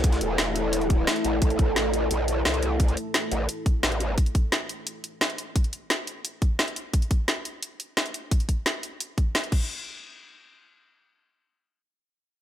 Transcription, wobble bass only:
X:1
M:4/4
L:1/8
Q:1/4=174
K:Aphr
V:1 name="Wobble bass" clef=bass
C,, E,,,4- E,,, z A,,, | A,,, A,,,3 B,,,2 C,,2- | C,, z2 A,,, z2 A,,,2 | z8 |
z8 | z8 | z8 | z8 |
z8 |]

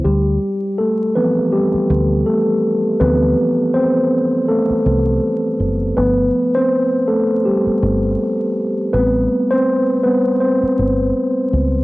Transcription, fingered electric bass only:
X:1
M:4/4
L:1/8
Q:"Swing 16ths" 1/4=81
K:Ddor
V:1 name="Fingered electric bass" clef=bass
D,, z4 D,, z2 | D,, z4 C,, z ^F,,, | G,,, z4 G,,, z2 | A,,, z4 G,,, z ^C,, |]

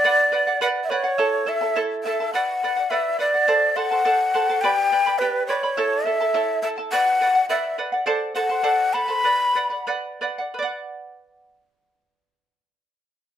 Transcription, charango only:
X:1
M:2/4
L:1/16
Q:1/4=104
K:Bm
V:1 name="Charango"
[Bdf]2 [Bdf] [df] [Bdf]2 [Bdf] [df] | [EAcea]2 [EAea] [EAa] [EAcea]2 [EAea] [EAa] | [Bdf]2 [Bdf] [df] [Bdf]2 [Bdf] [df] | [A=cdfa]2 [Acfa] [Aca] [Acdfa]2 [Acfa] [Aca] |
[GBdgb]2 [Bdgb] [Bdb] [GBdgb]2 [Bdgb] [Bdb] | [EAcea]2 [EAea] [EAa] [EAcea]2 [EAea] [EAa] | [Bdf]2 [Bdf] [df] [Bdf]2 [Bdf] [df] | [A=cdfa]2 [Acfa] [Aca] [Acdfa]2 [Acfa] [Aca] |
[Bdf]2 [Bdf] [df] [Bdf]2 [Bdf] [df] | [Bdf]8- | [Bdf]8 |]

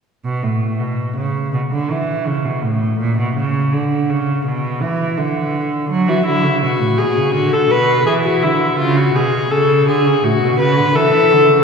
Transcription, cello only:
X:1
M:4/4
L:1/16
Q:1/4=83
K:Bm
V:1 name="Cello" clef=bass
z B,, A,,2 B,,2 C,2 B,, D, E,2 C, B,, A,,2 | ^A,, B,, C,2 D,2 C,2 B,,2 E,2 D,4 | F, E, D, C, B,, A,, B,, C, D,2 B,,2 E,2 D,2 | C,2 B,,2 C,2 D, C, A,, B,, C, D, E,2 D, C, |]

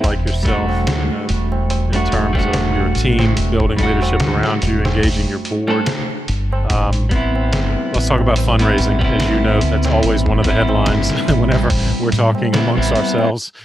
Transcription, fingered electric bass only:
X:1
M:4/4
L:1/16
Q:"Swing 16ths" 1/4=72
K:Em
V:1 name="Fingered electric bass" clef=bass
E,,,4 D,, z E,,,4 E,,,4 A,,,2 | E,,,4 D,, z E,,,2 E,,, z4 z G,,,2 | A,,,4 G,,, z A,,,4 A,,,4 D,,2 | A,,,4 G,,, z A,,,2 A,,, z A,, z2 A,,, z2 |]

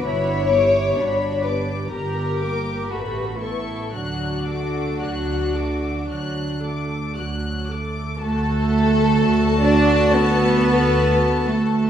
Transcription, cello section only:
X:1
M:4/4
L:1/8
Q:1/4=62
K:D
V:1 name="Cello section"
E2 D2 G2 F E | D6- D z | A,3 D B,3 A, |]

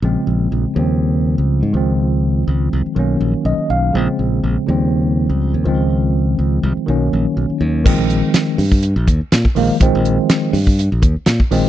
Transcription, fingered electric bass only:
X:1
M:4/4
L:1/16
Q:"Swing 16ths" 1/4=123
K:Bbdor
V:1 name="Fingered electric bass" clef=bass
B,,, z B,,,2 B,,, z E,,4- E,, D,,2 A,, D,,2- | D,,4 D,,2 C,, z =B,,,2 ^A,,, z B,,, z B,,,2 | B,,, z B,,,2 B,,, z E,,4- E,, D,,2 E,, D,,2- | D,,4 D,,2 C,, z =B,,,2 ^A,,, z B,,, z ^D,,2 |
B,,, B,,,2 z3 G,,3 B,,, E,, z B,, z B,,, z | B,,, B,,,2 z3 G,,3 B,,, E,, z B,, z B,,, z |]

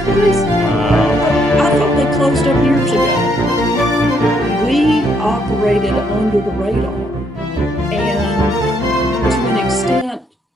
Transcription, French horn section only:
X:1
M:12/8
L:1/16
Q:3/8=96
K:Bblyd
V:1 name="French horn section"
G,4 F,2 D,16 E,2 | D,2 F,2 C2 B,3 C B,2 D3 C B,2 G,3 F, A,2 | G,16- G,2 z4 E,2 | D,2 F,2 B,2 A,3 B, A,2 C3 B, A,2 G,4 F,2 |]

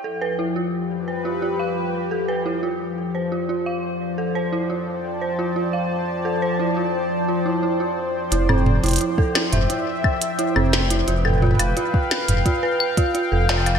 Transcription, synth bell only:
X:1
M:4/4
L:1/16
Q:1/4=87
K:Flyd
V:1 name="Synth bell"
A B E F z2 B F F f z2 A B E F | z2 c F F f z2 A c E F z2 c F | F f z2 A c E F z2 F E E F z2 | E C z E E A E e E z3 E C z E |
F A F f F z3 F B z F F A F f |]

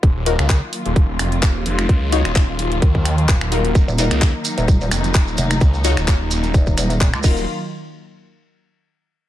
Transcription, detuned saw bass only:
X:1
M:4/4
L:1/16
Q:"Swing 16ths" 1/4=129
K:Ebm
V:1 name="Detuned saw bass" clef=bass
E,,, E,,,2 D,,2 z2 E,,,2 E,,, F,,,2 E,,,2 F,,,2 | D,,3 E,,,2 E,,,3 E,,4 E,,, E,,,3 | E,,, z2 D,,2 z4 z F,,,2 E,,,2 z2 | D,,3 E,,,2 E,,,3 z6 E,,,2 |
z16 |]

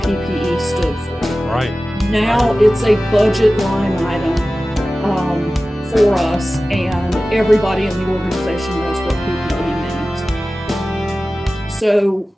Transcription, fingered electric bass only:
X:1
M:6/8
L:1/8
Q:3/8=51
K:Em
V:1 name="Fingered electric bass" clef=bass
E,,,3 E,,,2 ^G,,, | A,,,3 G,,,2 ^C,, | D,,3 C,,2 F,,, | G,,,3 C,,2 E,,, |
=F,,,3 E,,,2 _A,,, |]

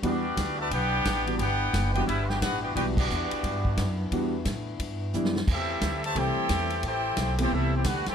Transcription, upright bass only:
X:1
M:4/4
L:1/8
Q:"Swing" 1/4=176
K:Em
V:1 name="Upright bass" clef=bass
E,,2 D,,2 B,,,2 A,,,2 | G,,,2 F,,,2 G,,,2 A,,,2 | B,,,2 E,, z G,,2 F,,2 | E,,2 A,,2 G,,2 F,,2 |
E,,2 D,,2 C,, z E,,2 | A,,,2 B,,,2 C,,2 D,, z |]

